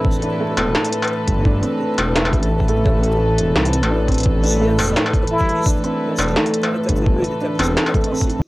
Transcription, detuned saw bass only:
X:1
M:4/4
L:1/16
Q:"Swing 16ths" 1/4=171
K:Am
V:1 name="Detuned saw bass" clef=bass
z6 E,,,2 z6 G,,,2- | G,,,2 z4 E,,,4 A,,,6 | A,,,6 E,,,2 C,,3 A,,,4- A,,,- | A,,,6 E,,,2 z8 |
z6 E,,,2 z6 G,,,2- | G,,,2 z4 E,,,2 z8 |]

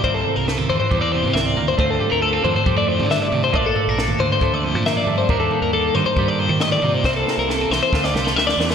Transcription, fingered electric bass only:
X:1
M:4/4
L:1/16
Q:1/4=137
K:Dm
V:1 name="Fingered electric bass" clef=bass
C,,2 z C,,3 E,, z E,,3 C, C,,2 D,,2 | D,,2 z D,,3 F,, z F,,3 D,3 C,2 | B,,,2 z B,,,3 D,, z D,,3 B,,3 G,,2 | _E,,2 z E,,3 G,, z G,,3 _E,3 C,2 |
C,,2 z C,,3 C,, z D,,2 C,,2 D,,2 E,,2 |]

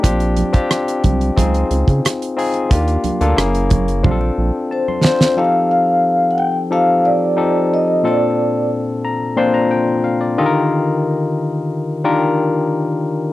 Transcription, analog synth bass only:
X:1
M:4/4
L:1/16
Q:1/4=90
K:Bb
V:1 name="Analog synth bass" clef=bass
B,,,3 C,, z2 C,,2 _D,,2 D,, _D, z4 | E,,2 D,, D,, _G,,,4 B,,,2 B,,, z4 z | z16 | z16 |
z16 |]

